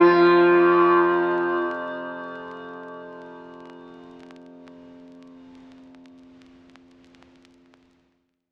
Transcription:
Already playing: F2 C3 F3 F4
0.48 F2

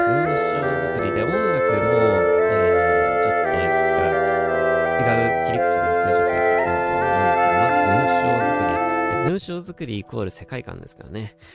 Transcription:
Already playing: F4 D5 F5
0.25 E2 A4
0.62 G4
0.98 F4 A4
1.32 F2 A4 C5
1.68 A#4 D5
2.38 A4 C5 E5
2.73 D5 F5
3.42 E2 G4 E5 G5
4.12 D5 F5
4.48 G4 C5 E5
4.85 E5 G5
5.54 F2 F4 A4 C5 F5
6.27 E5 G5
6.59 A#5
6.64 F4 F5 A5
7.02 G4
7.37 F4 A4
7.70 D4 F4
8.06 C4 F4
8.41 D4 G4
8.76 E4 A4
9.12 F4

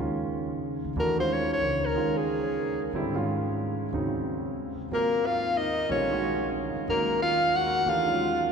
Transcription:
Already playing: D#2 D#3
0.00 G#3 C#4 F4
0.84 D2
0.96 D#2 E3 A3 D4 F#4
1.00 A#4
1.18 D#3 G#3 C#4 F4 C5
1.32 C#5
1.53 C#5
1.61 C#2
1.86 A#4
1.94 D#2 D#3 G#3 C#4 F4
2.17 G#4
2.93 G#2 D3 G3 C4 E4
3.14 D#3 G#3 C#4 F4
3.93 D#2 C#3 F#3 C4 D#4
4.91 D#2 F#3 A#3 C4 F4 A#4
5.26 F4 F5
5.57 D#4 D#5
5.89 A#1 D3 G3 C4 C#4 F4 C#5
6.11 D#3 G#3 C#4 F#4
6.76 muted upright bass stroke
6.88 D#2 D#3 F#3 G#3 A#3 C#4 A#4
7.22 F4 F5
7.55 F#4 F#5
7.86 D#2 E3 A3 D4 F4 G4 F5
8.06 D#3 F#3 G#3 C#4

